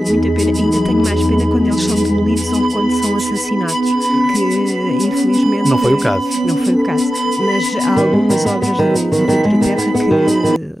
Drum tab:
SH |x---x-x-x---x-x-x---xxxxx---x-x-|x---x-x-x---x-x-x---x-x-x---x-x-|x---x-x-x---x-x-x---x-x-x---x-x-|x---x-x-x---x-x-x---x-x-x---x-x-|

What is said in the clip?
muita pena, ainda tenho mais pena quando eles são demolidos ou quando são assassinados, que infelizmente. Não foi o caso. Não foi o caso. Mas há algumas obras do, do Ventura Terra que